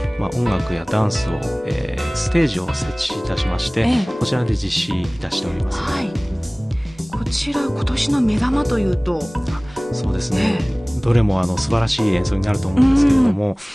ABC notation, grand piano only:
X:1
M:4/4
L:1/16
Q:1/4=108
K:Dmix
V:1 name="Grand piano"
[A,B,DFB]6 [A,B,DFB]2 [A,B,DFB] z [A,B,DFB]4 z2 | z6 [A,DEFc]6- [A,DEFc] [A,DEFc]2 [A,DEFc] | z6 [G,DEFB]2 [G,DEFB] z [G,DEFB]4 z2 | z6 [A,CDGB]6- [A,CDGB] [A,B,DFB]3- |
[A,B,DFB]6 [A,B,DFB]2 [A,B,DFB] z [A,B,DFB]4 z2 | z6 [A,DEFc]6- [A,DEFc] [A,DEFc]2 [A,DEFc] |]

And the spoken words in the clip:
まあ、音楽やダンスを、えー、ステージを設置いたしまして、えー、こちらで実施いたしております。はい。こちら、今年の目玉というと？そうですね。どれもあの素晴らしい演奏になると思うんですけれども、